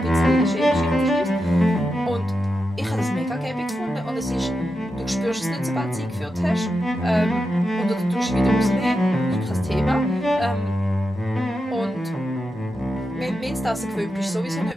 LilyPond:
\new Staff \with { instrumentName = "Cello" } { \clef bass \time 3/4 \key c \major \tempo 4 = 87 e,16 c'16 g16 d'16 e,16 c'16 d'16 g16 f,16 a16 d16 b16 | g,4 a,16 b16 c'16 d16 b16 a16 d16 c'16 | c,16 g16 e16 a16 c,16 g16 a16 e16 c16 b,16 a,16 g,16 | f,16 a16 f16 b16 f,16 a16 b16 f16 a16 g16 f16 b16 |
\key g \major c,16 a16 g16 b16 fis16 c16 a,16 fis,16 d,16 c'16 fis16 d'16 | g,4 a,16 b16 c'16 g16 e16 c16 b,16 a,16 | \key c \major c,16 g16 e16 a16 c,16 g16 a16 e16 g16 f16 e16 a16 | }